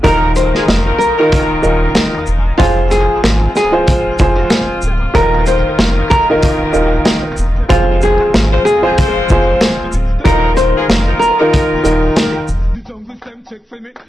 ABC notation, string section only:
X:1
M:4/4
L:1/8
Q:"Swing 16ths" 1/4=94
K:Ebmix
V:1 name="String section"
[E,EFB]8 | [A,CF]8 | [E,EB]8 | [A,CF]8 |
[E,EFB]8 |]